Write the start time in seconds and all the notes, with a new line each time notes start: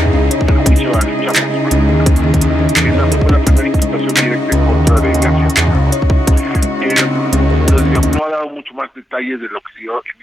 Already playing: E2 C#3 D#4 E4 G#4 D#5
0.06 mid tom
0.13 C#2 C#4
0.31 C#5, closed hi-hat
0.41 kick
0.48 C#3, kick
0.66 C#2 C#4, kick, closed hi-hat
0.76 open hi-hat
0.84 C#4
0.93 kick, open hi-hat
1.01 G#3, closed hi-hat
1.19 C#4
1.29 closed hi-hat
1.30 closed hi-hat
1.34 clap, closed hi-hat
1.36 C#3, closed hi-hat
1.54 C#4
1.71 C#2 C#4, closed hi-hat
1.89 D#2 G#4
2.06 C#4, kick, closed hi-hat
2.16 open hi-hat
2.24 C#4
2.34 D#2, kick, closed hi-hat
2.41 C#4, closed hi-hat
2.59 C#4
2.69 closed hi-hat
2.76 E2 G#4, clap, closed hi-hat
2.86 mid tom
2.94 C#5
3.12 C#2 G#4, closed hi-hat
3.21 kick
3.29 C#4, kick
3.47 C#2 C#4, kick, closed hi-hat
3.57 open hi-hat
3.64 C#4
3.74 kick, open hi-hat
3.82 G#3, closed hi-hat
3.99 C#4
4.09 closed hi-hat
4.15 C#3 F#4, clap, closed hi-hat
4.34 C#4
4.52 C#2 C#4, closed hi-hat
4.70 D#2 G#4
4.87 C#4, kick, closed hi-hat
4.97 open hi-hat
5.05 C#4
5.14 D#2, closed hi-hat
5.22 C#4, closed hi-hat
5.40 C#4
5.50 closed hi-hat
5.57 E2 G#4, clap, closed hi-hat
5.67 mid tom
5.75 C#2 C#4
5.92 C#5, closed hi-hat
6.02 kick
6.10 C#3, kick
6.27 C#2 C#4, kick, closed hi-hat
6.37 open hi-hat
6.45 C#4
6.55 kick, open hi-hat
6.62 G#3, closed hi-hat
6.80 C#4
6.90 closed hi-hat
6.98 C#3, clap, closed hi-hat
7.15 C#4
7.33 C#2 C#4, closed hi-hat
7.50 D#2 G#4
7.68 C#4, kick, closed hi-hat
7.78 open hi-hat
7.85 C#4
7.95 D#2, kick, open hi-hat
8.03 C#4, closed hi-hat
8.13 closed hi-hat